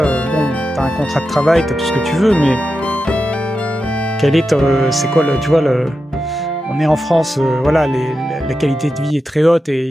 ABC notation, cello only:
X:1
M:6/8
L:1/8
Q:3/8=79
K:Dm
V:1 name="Cello" clef=bass
F,,6 | E,,6 | A,,6 | D,4- D, z |
D, F, G, A, F, D, | C, D, E, D, C, A,, |]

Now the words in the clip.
Euh, bon, t'as un contrat de travail, t'as tout ce que tu veux, mais quel est, c'est quoi le, tu vois le, on est en France, euh, voilà, les, la, qualité de vie est très haute et